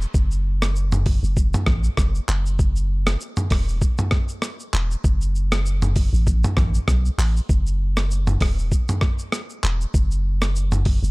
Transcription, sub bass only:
0.14 F#1
1.23 F#1
1.67 A1
1.98 F#1
2.29 F#1
3.51 E1
4.74 E1
5.04 F#1
6.13 A1
6.57 A1
6.88 B1
7.18 A1
7.49 F#1
8.41 E1
9.64 E1
9.94 F#1
11.03 F#1

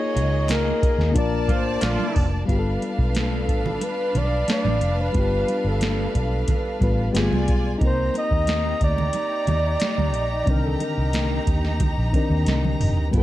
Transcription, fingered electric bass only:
0.16 C#2
0.83 muted fingered electric bass stroke
0.98 D#2
1.16 A#1
1.49 A1
1.82 A#1
2.16 F1
2.49 G1
2.99 B1
3.49 A1
4.15 B1
4.65 A1
4.81 F1
5.15 G1
5.64 G1
6.16 B1
6.81 A1
7.14 G1
7.31 C2
7.49 B1
7.81 C2
8.32 D#2
8.81 D2
9.47 D#2
9.98 D2
10.14 A#1
10.47 C2
10.97 C2
11.47 D#2
11.80 D2
11.98 A#1
12.30 D#2
12.46 C2
12.80 F1
13.14 G1

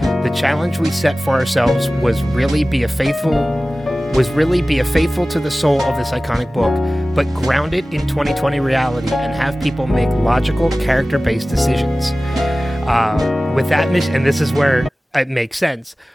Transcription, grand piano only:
0.01 C#3 F#3 A#3
0.05 F4 A#4 D#5
1.65 C3 A#3 A#4 C#5
1.70 F4
3.06 D#5
3.25 D3 A#3
3.32 B3 G#4 D5 F5
3.86 F4 G#4 D5
5.80 D5 F5 A#5
6.56 F#3 C#4
6.63 D#4 F#4 C#5 F5 G#5
7.96 D#4
8.27 A#4 C#5 F#5
9.11 C#5 F5 G#5
9.89 F#3 B3 D#4 G#4
9.93 B4 D#5 F#5
10.72 B4
11.13 C#5
11.50 F3 B3
11.57 C#4 G#4 B4 F5
12.33 E5
12.38 G#4 B4 F5
13.12 D#3 A#3
13.20 C#4 F#4 A#4 D#5
13.77 A#4 C#5
14.86 D#5

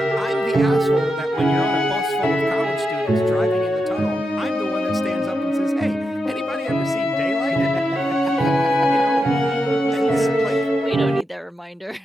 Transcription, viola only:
Already playing: A#4
0.11 G4
0.53 A4
0.97 A#4
1.37 G#4
2.22 A4
2.64 G#4
3.07 F#4
3.96 D#4
7.54 E4
7.96 C#5
8.38 B4
9.23 A#4
9.65 A4
10.91 G4

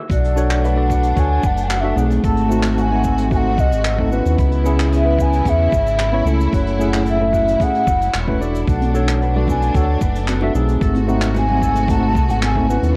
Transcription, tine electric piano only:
0.36 D4 F#4 A4 C#5
0.76 D4 F#4 A4 D5
1.15 D4 F#4 A4 C#5
1.83 D4 F#4 A4 E5
1.96 A3 C4 D#4 G#4
2.49 A3 C4 D#4 F#4
2.90 A3 C4 D#4 G#5
3.30 A3 C4 D#4 F#4
3.98 A3 C4 D#4 A4
4.11 B3 C#4 E4 B4
4.64 B3 C#4 E4 G#4
5.05 B3 C#4 E4 B4
5.45 B3 C#4 E4 G#4
6.12 B3 C#4 E4 C#5
6.26 A3 C#4 E4 A4
6.79 A3 C#4 E4 G#4
7.21 A3 C#4 E4 A4
7.60 A3 C#4 E4 G#4
8.27 A3 C#4 E4 B4
8.40 D4 F#4 A4 D5
8.94 D4 F#4 A4 C#5
9.35 D4 F#4 A4 D5
9.74 D4 F#4 A4 C#5
10.42 D4 F#4 A4 E5
10.55 A3 C4 D#4 G#4
11.07 A3 C4 D#4 F#4
11.49 A3 C4 D#4 G#5
11.88 A3 C4 D#4 F#4
12.55 A3 C4 D#4 A4
12.68 B3 C#4 E4 B4

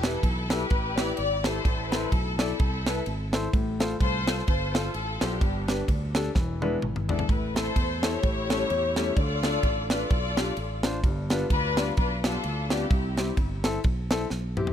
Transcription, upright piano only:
Already playing: E3
0.03 E4 G4 B4
0.50 E4 G4 A4
0.98 E4 G4 B4
1.45 E4 G4 A4
1.65 A2
1.92 E4 A4 C5
2.39 E4 A4 D5
2.86 E4 A4 B4
3.33 E4 A4 C5
3.53 A2
3.80 F4 A4 C5
4.28 F4 A4 C5
4.74 F4 A4 C5
5.21 F4 A4 C5
5.41 G2
5.68 D4 G4 B4
6.15 D4 G4 A4
6.35 E3
6.62 G#3 B3 D4 E4 B4
7.09 G#3 B3 D4 E4 D5
7.29 A2
7.55 C4 E4 A4
8.03 C4 E4 A4
8.22 A2
8.49 G3 A3 C#4 E4 A4
8.96 G3 A3 C#4 E4 G4
9.17 D3
9.43 D4 F4 A4
9.90 D4 F4 B4
10.37 D4 F4 G4
10.84 D4 F4 C5
11.04 G2
11.31 G3 B3 D4 F4 B4
11.77 G3 B3 D4 F4 D5
12.24 G3 B3 D4 F4 G4
12.71 G3 B3 D4 F4 D5
12.91 C3
13.17 C4 E4 G4
13.64 C4 E4 A4
14.11 C4 E4 A4
14.57 C4 E4 G4

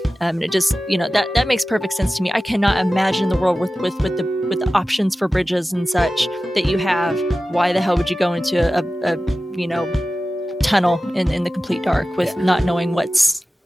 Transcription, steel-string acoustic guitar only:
0.07 A2
0.48 G4
0.71 A2 C#5
1.13 G4
1.37 A2
1.81 A5
2.04 A2
2.66 D3 A4
2.92 C5
3.11 C4 A4
3.34 D3 C5
3.56 A4
3.75 C4 C5
3.99 D3 F#4
4.42 C4
4.68 D3
5.31 D3
5.74 F#4
5.98 D3 A4 C5
6.20 A4 C5
6.43 A4 C5
6.64 D3 F#4 D5
6.89 F#4 D5
7.06 D4 F#4 D5
7.30 D3 D5 F5
7.53 D5 F5
7.75 D5 F5
7.96 D3 D5
8.37 C4
8.59 D3 F#4
9.04 C4
9.27 D3
9.70 F#4
9.76 D5
9.93 D3
10.61 D3 C5
10.86 C5
11.03 C4
11.26 D3
11.69 C4 A4
11.94 D3
12.36 F#4
12.59 D3

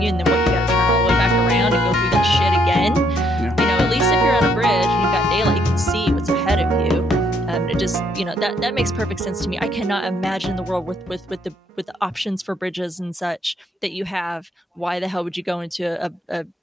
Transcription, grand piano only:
Already playing: F#3 F#4 F#5
0.27 A#3 A#4 A#5
0.69 F#3 F#4 F#5
0.89 A#3 A#4 A#5
1.30 A#3 A#4 A#5
1.71 F4 F5 F6
2.13 G#3 G#4 G#5
2.55 F4 F5 F6
2.96 C#4 C#5 C#6
3.17 F#3 F#4 F#5
3.58 A#3 A#4 A#5
4.00 F#3 F#4 F#5
4.21 A#3 A#4 A#5
4.63 A#3 A#4 A#5
5.03 F4 F5 F6
5.45 G#3 G#4 G#5
5.87 F4 F5 F6
6.28 C#4 C#5 C#6
6.49 F#3 F#4 F#5
6.70 A#3 A#4 C#5
7.12 F#3 F#4 F#5
7.53 A#3 A#4 C#5
7.74 A#3 A#4 C#5
7.94 F3 F4 F5
8.37 G#3 G#4 A#4
8.57 G#3 G#4 A#4
8.78 F3 F4 F5
9.20 G#3 G#4 A#4
9.62 A#3 A#4 C#5
9.82 F#3 F#4 F#5
10.03 A#3 A#4 C#5
10.45 F#3 F#4 F#5
10.87 A#3 A#4 C#5
11.07 A#3 A#4 C#5
11.28 F3 F4 F5
11.69 G#3 G#4 A#4
11.90 G#3 G#4 A#4
12.11 F3 F4 F5
12.52 G#3 G#4 A#4
12.94 G#3 G#4 A#4

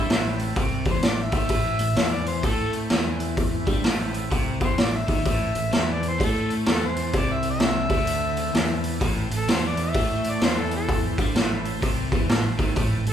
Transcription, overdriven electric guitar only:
0.10 A2
0.56 C3
0.87 E3
1.04 A2
1.33 D#3
1.50 A2
1.80 A2
1.96 E3
2.44 A3
2.91 E3
3.67 G3
3.85 A2
4.31 C3
4.61 E3
4.79 A2
5.08 D#3
5.26 A2
5.55 A2
5.72 E3
6.20 A3
6.67 E3
7.14 C3
7.90 D3
8.54 E3
9.01 A2
9.31 A2
9.48 E3
9.94 A3
10.42 E3
11.19 G3
11.35 A2
11.82 C3
12.13 E3
12.29 A2
12.59 D#3
12.76 A2
13.06 A2

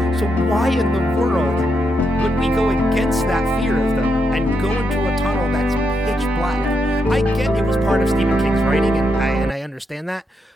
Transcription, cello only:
Already playing: D3
0.37 F3
0.78 D3
1.18 F3
1.59 D3
1.98 A3
2.38 C4
2.79 A3
3.21 C4
3.63 A3
4.03 C4
4.47 B3
4.90 D4
5.34 B3
5.76 D4
6.20 B3
6.64 D4
7.06 G3

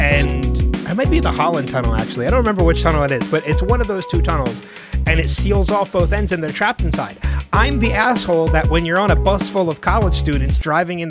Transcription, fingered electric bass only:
0.12 C#2
0.43 B1
1.05 C#2
1.84 B1
2.29 C#2
2.59 B1
3.69 G#1
4.14 B1
4.93 C2
5.07 C#2
5.38 B1
6.00 C#2
6.79 B1
7.24 C#2
7.54 B1
8.64 G#1
9.09 B1
9.88 C2
10.02 C#2
10.33 B1

